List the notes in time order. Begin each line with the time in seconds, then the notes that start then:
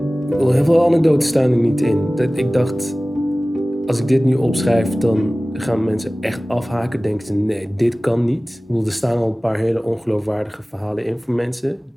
Already playing: G3 B3 F#4 C#5
0.00 D3
0.32 G2 B4
0.65 B3
0.98 D4
1.32 B3
1.67 D3
1.83 A4
2.02 E3
2.37 G2 G4
2.76 B3
3.15 D4
3.55 B3 G4
3.98 D3
4.42 E3
4.48 B1
4.56 F#2
4.63 F#3
4.71 A3
4.79 B3
4.85 D4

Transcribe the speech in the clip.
Heel veel anekdotes staan er niet in. Dat, ik dacht, als ik dit nu opschrijf, dan gaan mensen echt afhaken. Denken ze, nee, dit kan niet. Ik bedoel, er staan al een paar hele ongeloofwaardige verhalen in voor mensen.